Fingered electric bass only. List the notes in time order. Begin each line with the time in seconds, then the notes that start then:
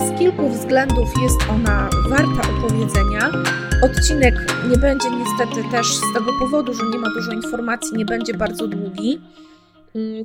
0.90 C2
1.15 C3
1.41 C2
1.67 C3
1.92 C2
2.18 C3
2.44 C2
2.69 C3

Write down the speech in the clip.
z kilku względów jest ona warta opowiedzenia. Odcinek nie będzie niestety też z tego powodu, że nie ma dużo informacji, nie będzie bardzo długi. Mm,